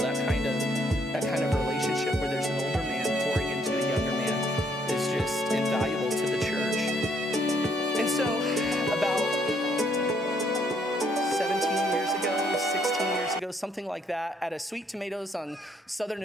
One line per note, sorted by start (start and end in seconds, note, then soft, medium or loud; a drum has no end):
0.00 6.38 C#3 medium
0.00 11.27 A3 medium
0.00 1.48 B3 medium
0.00 1.53 B3 medium
0.00 1.22 C#4 medium
0.00 1.48 E4 medium
0.00 1.53 A4 medium
0.00 1.54 B4 medium
0.00 1.16 E5 loud
0.15 shaker soft
0.29 0.59 A3 medium
0.29 0.37 A4 medium
0.29 kick loud
0.29 shaker soft
0.46 0.53 C#5 medium
0.60 0.72 A4 medium
0.60 shaker medium
0.75 0.80 E5 medium
0.75 shaker soft
0.91 1.09 E4 medium
0.91 0.96 A4 medium
0.91 kick loud
0.91 shaker soft
1.15 1.23 G5 medium
1.22 1.51 C#4 medium
1.22 1.30 A4 medium
1.22 2.46 F#5 loud
1.22 shaker medium
1.37 1.45 C#5 medium
1.37 shaker soft
1.52 11.28 F#3 medium
1.52 6.38 A4 medium
1.52 1.81 A4 medium
1.52 1.64 A4 medium
1.52 kick loud
1.52 shaker soft
1.67 1.72 A5 medium
1.83 2.12 F#4 medium
1.83 1.88 A4 medium
1.83 shaker medium
1.98 shaker soft
2.13 2.43 C#4 medium
2.13 2.21 A4 loud
2.13 kick loud
2.13 shaker soft
2.29 2.37 F#5 medium
2.44 2.56 A4 medium
2.44 3.68 E5 loud
2.44 shaker medium
2.59 2.64 A5 medium
2.59 shaker soft
2.74 2.79 A4 medium
2.74 2.92 F#5 medium
2.74 kick loud
2.74 shaker soft
3.05 3.13 A4 loud
3.05 3.34 C#5 medium
3.05 shaker medium
3.20 3.28 F#5 medium
3.20 shaker soft
3.35 3.65 F#4 medium
3.35 3.47 A4 medium
3.35 kick loud
3.35 shaker soft
3.51 3.56 A5 medium
3.66 3.96 C#4 medium
3.66 3.71 A4 medium
3.66 4.90 D5 loud
3.66 shaker medium
3.81 shaker soft
3.96 4.26 A3 medium
3.96 4.05 A4 medium
3.96 kick loud
3.96 shaker soft
4.12 4.20 F#5 medium
4.27 4.39 A4 medium
4.27 shaker medium
4.43 4.48 A5 medium
4.43 shaker soft
4.58 4.63 A4 medium
4.58 4.76 A4 medium
4.58 kick loud
4.58 shaker soft
4.88 5.18 F#4 medium
4.88 4.97 A4 medium
4.88 6.13 C#5 loud
4.88 shaker medium
5.04 5.12 F#5 medium
5.04 shaker soft
5.19 5.31 A4 medium
5.19 5.49 A4 medium
5.19 kick loud
5.19 shaker soft
5.35 5.39 A5 medium
5.50 5.68 A3 loud
5.50 5.55 A4 medium
5.50 shaker medium
5.65 shaker soft
5.80 6.10 F#4 medium
5.80 5.88 A4 medium
5.80 kick medium
5.80 shaker soft
5.96 6.04 F#5 medium
6.11 6.23 A4 medium
6.11 7.35 E5 loud
6.11 shaker medium
6.27 6.31 A5 medium
6.27 shaker soft
6.41 13.39 D3 medium
6.41 6.71 A3 medium
6.41 6.50 A4 medium
6.41 13.39 B4 medium
6.41 kick medium
6.41 riser medium
6.41 shaker soft
6.57 6.65 D5 medium
6.72 6.84 A4 medium
6.72 shaker medium
6.88 6.92 F#5 medium
6.88 shaker soft
7.03 7.21 F#4 medium
7.03 7.08 A4 medium
7.03 kick loud
7.03 shaker soft
7.33 7.63 D4 medium
7.33 7.41 A4 loud
7.33 8.56 D5 loud
7.33 shaker medium
7.48 7.56 D5 medium
7.48 shaker soft
7.64 7.94 F#4 medium
7.64 7.76 A4 medium
7.64 kick loud
7.64 shaker soft
7.79 7.84 F#5 medium
7.95 8.24 D4 medium
7.95 7.99 A4 medium
7.95 shaker medium
8.11 shaker soft
8.26 8.55 B3 medium
8.26 8.33 A4 medium
8.26 kick loud
8.26 shaker soft
8.41 8.48 D5 medium
8.56 8.68 A4 medium
8.56 9.80 C#5 loud
8.56 shaker medium
8.72 8.76 F#5 medium
8.72 shaker soft
8.87 8.92 A4 medium
8.87 9.04 B4 medium
8.87 kick loud
8.87 shaker soft
9.17 9.25 A4 medium
9.17 9.47 A4 medium
9.17 shaker medium
9.33 9.40 D5 medium
9.33 shaker soft
9.48 9.77 D4 medium
9.48 9.60 A4 medium
9.48 kick loud
9.48 shaker soft
9.64 9.68 F#5 medium
9.78 10.08 B3 medium
9.78 9.83 A4 medium
9.78 11.02 B4 loud
9.78 shaker medium
9.94 shaker soft
10.09 10.38 A3 medium
10.09 10.17 A4 loud
10.09 kick medium
10.09 shaker soft
10.25 10.32 D5 medium
10.40 10.52 A4 medium
10.40 shaker medium
10.55 10.60 F#5 medium
10.55 shaker soft
10.70 10.88 F#4 medium
10.70 10.75 A4 medium
10.70 kick loud
10.70 shaker soft
11.01 11.30 D4 medium
11.01 11.09 A4 loud
11.01 12.25 G5 loud
11.01 shaker medium
11.16 11.24 D5 medium
11.16 shaker soft
11.31 13.39 G3 medium
11.31 13.39 E4 medium
11.31 11.61 G4 medium
11.31 11.43 B4 medium
11.31 kick loud
11.31 shaker soft
11.47 11.52 G5 medium
11.62 11.91 E4 medium
11.62 11.67 B4 medium
11.62 shaker medium
11.77 shaker soft
11.92 12.22 D4 medium
11.92 12.01 B4 loud
11.92 kick loud
11.92 shaker soft
12.08 12.16 E5 medium
12.23 12.35 B4 medium
12.23 13.39 F#5 loud
12.23 shaker medium
12.38 12.43 G5 medium
12.38 shaker soft
12.54 12.58 B4 medium
12.54 12.72 D5 loud
12.54 kick loud
12.54 shaker soft
12.84 12.92 B4 loud
12.84 13.14 B4 medium
12.84 shaker medium
12.99 13.07 E5 medium
12.99 shaker soft
13.15 13.39 E4 medium
13.15 13.27 B4 medium
13.15 kick loud
13.15 shaker soft
13.31 13.35 G5 medium